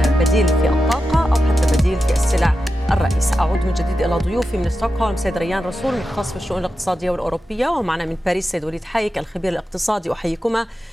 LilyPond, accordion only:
\new Staff \with { instrumentName = "Accordion" } { \clef bass \time 4/4 \key bes \dorian \tempo 4 = 137 << { <c g>1 | <des bes>1~ | <des bes>1~ | <des bes>1~ |
<des bes>1 | } \\ { <bes ees'>1 | aes1~ | aes1 | aes1~ |
aes1 | } >> }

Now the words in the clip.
بديل في الطاقة أو حتى بديل في السلع الرئيس أعود من جديد إلى ضيوفي من ستوكهولم سيد ريان رسول مختص في الشؤون الاقتصادية والأوروبية ومعنا من باريس سيد وليد حايك الخبير الاقتصادي أحييكما.